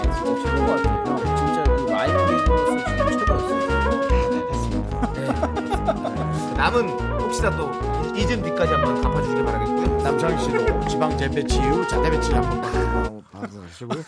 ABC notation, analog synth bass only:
X:1
M:2/4
L:1/8
Q:1/4=146
K:none
V:1 name="Analog synth bass" clef=bass
^F,,, z ^C,,2 | ^G,,, z ^D,,2 | B,,, z ^F,,2 | B,,, z G,,,2 |
^F,,, z ^C,,2 | B,,, z ^A,,, ^G,,, | _A,,,2 _E,,2 | _A,,,2 _E,,2 |
_E,,2 _B,,,2 | _E,,2 _B,,,2 | _A,,,2 _E,,2 | _A,,,2 _B,,,2 |
_E,,2 _B,,,2 | _A,,,2 _E,,2 | _A,,,2 _B,,,2 | _A,,,2 _B,,,2 |]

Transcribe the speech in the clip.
아, 진짜 최고인 것 같아요, 형. 네. 진짜 그 라임 개그로서 지금 최고였어요. 네네네. 갚았습니다. 네, 그렇습니다. 그 남은 혹시라도 이- 잊은 빚까지 한번 갚아주시기 바라겠고요. 남창희 씨도 지방 재배치 이후 자대 배치 한번 받으시고요.